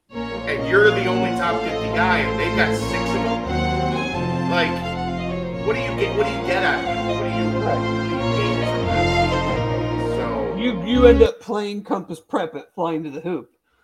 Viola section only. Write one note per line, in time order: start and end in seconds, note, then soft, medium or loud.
0.13 0.34 A#3 soft
0.13 0.35 C#4 soft
0.36 0.59 F3 soft
0.36 0.58 A#3 soft
0.59 0.80 A#3 soft
0.59 0.81 C#4 soft
0.81 1.03 F3 soft
0.81 1.02 A#3 soft
1.03 1.24 A#3 soft
1.03 1.24 C#4 soft
1.25 1.48 F3 soft
1.25 1.48 A#3 soft
1.47 1.68 A3 soft
1.47 1.68 F4 soft
1.69 1.92 F3 soft
1.69 1.91 A4 soft
1.91 2.13 A3 soft
1.91 2.13 F4 soft
2.13 2.36 F3 soft
2.13 2.36 A4 soft
2.36 2.57 A3 soft
2.36 2.57 F4 soft
2.58 2.80 F3 soft
2.58 2.81 A4 soft
2.81 3.44 F3 medium
2.81 3.44 C#4 medium
3.48 4.15 F#3 soft
3.48 4.15 C4 soft
4.16 5.32 F3 soft
4.16 5.30 C4 soft
5.52 8.15 F3 soft
5.52 6.82 C#4 soft
6.87 8.82 F4 soft
8.20 10.69 F3 medium
8.87 10.24 D#4 medium
10.24 10.73 C#4 soft
10.93 11.26 C#4 medium